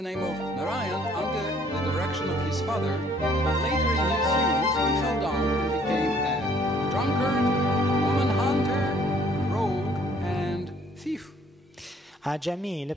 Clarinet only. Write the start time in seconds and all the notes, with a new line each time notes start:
0.14 G4
0.40 A#4
0.66 C5
0.91 A#4
1.04 A4
1.16 G4
1.42 D#4
1.69 D4
3.21 G4
3.46 A#4
3.71 C5
3.97 A#4
4.11 A4
4.24 A#4
4.62 C5
4.75 A#4
5.02 A4
5.30 G4
5.69 A#4
5.83 A4
6.41 G4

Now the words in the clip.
name of Narayan under the direction of his father, but later in his youth he fell down and became a drunkard, woman hunter, rogue, and thief. A Jamil,